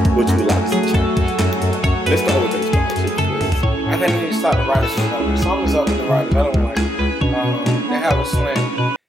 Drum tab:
HH |x-xxx-xxx-xxx-xx|x-xxx-xxx-xxx-ox|----------------|----------------|
CP |----x-------x---|----x-----------|----------------|----------------|
SD |----o-------o---|----o-----------|----o-------o---|----o-------o---|
T1 |----------------|------------o---|----------------|----------------|
T2 |----------------|--------------o-|----------------|----------------|
FT |----------------|---------------o|----------------|----------------|
BD |o-------o-o-----|o-------o-------|o-------o-o-----|o-------o-o-----|

HH |----------------|
CP |----------------|
SD |----o-------o---|
T1 |----------------|
T2 |----------------|
FT |----------------|
BD |o-------o-o-----|